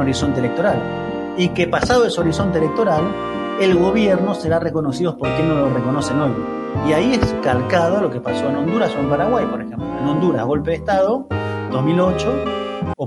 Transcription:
Already playing: grand piano F1, saxophone section G3 D4 F4 A#4
0.30 grand piano G3 A#3 D4
0.69 grand piano F1 F2
1.07 grand piano G3 A#3 D4
1.45 grand piano F1 F2
1.82 grand piano G3 A#3 D4
2.17 grand piano D#2 G3, saxophone section A4
2.21 saxophone section G3 D4 F4 A#4
2.58 grand piano G3 D4 D#4 F4, saxophone section A#3 F4 G4 C5
2.96 grand piano A#1, saxophone section A#3 F4 G4 D5
3.34 grand piano G3 D4 D#4 F4
3.71 grand piano C#2 F3, saxophone section G#3 D#4 F4 B4
4.09 grand piano B3 C#4 D#4 F4
4.46 grand piano G#1
4.84 grand piano B3 C#4 D#4 F4
5.23 grand piano C2, saxophone section C4 G4 A#4 D#5
5.60 grand piano A#3 C4 D#4, saxophone section A#3 D#4 G4 C5
5.99 grand piano G1, saxophone section G3 C4 D#4 A#4
6.24 saxophone section D#3 A#3 C4 G4
6.36 grand piano A#3 C4 D#4
6.75 grand piano A1 A2, saxophone section G3 C4 E4 A4
7.00 saxophone section A3 E4 G4 B4
7.13 grand piano A3 C4 G4
7.39 saxophone section A#3 D#4 F#4 C5
7.51 grand piano G#2
7.89 grand piano G#3 A#3 C4 F#4
8.27 grand piano G2 B3, saxophone section A3 D4 E4 B4
8.65 grand piano G3 A3 B3 E4, saxophone section B3 E4 A4 C#5
9.02 grand piano D2, saxophone section B3 E4 A4 D5
9.40 grand piano G3 A3 B3 E4
9.77 grand piano A#1, saxophone section G#3 C#4 F4 C5
10.15 grand piano G#3 A#3 C4 C#4
10.53 grand piano D#2 G3
10.92 grand piano G3 C#4 D#4
11.30 grand piano G#2, saxophone section G#3 D#4 G4 A#4
11.68 grand piano G#3 C4 G4, saxophone section G#3 D#4 G4 C5
12.05 grand piano D#2, saxophone section C4 G4 G#4 D#5
12.44 grand piano G#3 C4 G4, saxophone section C4 G4 G#4 D5
12.82 grand piano F2, saxophone section G#3 D#4 G4
12.86 saxophone section C5

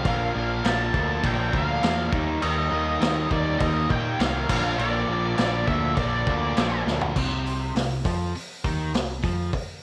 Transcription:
Already playing: lead electric guitar F5
0.05 picked electric bass A#1, overdriven electric guitar A#2 F3 A#3 D4, kick, crash
0.34 picked electric bass A#1, overdriven electric guitar A#2 F3 A#3 D4
0.64 picked electric bass A#1, overdriven electric guitar A#2 F3 A#3 D4, lead electric guitar A5, snare, crash
0.94 picked electric bass D2, overdriven electric guitar A#2 F3 A#3 D4, kick
1.24 picked electric bass A#1, overdriven electric guitar A#2 F3 A#3 D4, lead electric guitar G5, kick, crash
1.53 picked electric bass D2, overdriven electric guitar A#2 F3 A#3 D4, kick
1.57 lead electric guitar F5
1.82 picked electric bass E2, overdriven electric guitar A#2 F3 A#3 D4, snare, crash
2.12 picked electric bass D#2, overdriven electric guitar D#3 G3 A#3 D#4, kick
2.42 picked electric bass D#2, overdriven electric guitar D#3 G3 A#3 D#4, lead electric guitar D#5, crash
2.72 picked electric bass D#2, overdriven electric guitar D#3 G3 A#3 D#4
3.01 picked electric bass D#2, overdriven electric guitar D#3 G3 A#3 D#4, snare, crash
3.30 picked electric bass D#2, overdriven electric guitar D#3 G3 A#3 D#4, lead electric guitar D5, kick
3.59 picked electric bass D#2, overdriven electric guitar D#3 G3 A#3 D#4, lead electric guitar D#5, kick, crash
3.90 picked electric bass A#2, overdriven electric guitar D#3 G3 A#3 D#4, lead electric guitar G5, kick
4.19 picked electric bass C2, overdriven electric guitar D#3 G3 A#3 D#4, lead electric guitar F5, snare, crash
4.49 picked electric bass A#1, overdriven electric guitar A#2 D3 F3 A#3 D4, kick, crash
4.62 lead electric guitar F5
4.78 picked electric bass A#1, overdriven electric guitar A#2 D3 F3 A#3 D4, lead electric guitar D5, crash
5.08 picked electric bass A#1, overdriven electric guitar A#2 D3 F3 A#3 D4
5.36 picked electric bass A#1, overdriven electric guitar A#2 D3 F3 A#3, lead electric guitar D5, snare, crash
5.41 overdriven electric guitar D4
5.67 picked electric bass D2, overdriven electric guitar A#2 D3 F3 A#3 D4, lead electric guitar E5, kick
5.96 picked electric bass A#1, overdriven electric guitar A#2 D3 F3 A#3 D4, lead electric guitar D5, kick, crash
6.27 picked electric bass D2, overdriven electric guitar A#2 D3 F3 A#3 D4, kick
6.57 picked electric bass A#1, overdriven electric guitar A#2 D3 F3 A#3 D4, snare, crash
6.86 picked electric bass D2, overdriven electric guitar A#2 D3 F3 A#3 D4, snare
7.01 floor tom
7.16 picked electric bass C2, overdriven electric guitar C3, kick, crash
7.46 open hi-hat
7.75 picked electric bass C2, overdriven electric guitar C3, snare, open hi-hat
8.05 picked electric bass F2, overdriven electric guitar F3, kick, open hi-hat
8.35 muted picked electric bass stroke, muted overdriven electric guitar stroke, open hi-hat
8.64 picked electric bass D#2, overdriven electric guitar D#3, kick, open hi-hat
8.94 picked electric bass C2, overdriven electric guitar C3, snare, open hi-hat
9.23 picked electric bass F2, overdriven electric guitar F3, kick, open hi-hat
9.53 muted picked electric bass stroke, muted overdriven electric guitar stroke, kick, open hi-hat

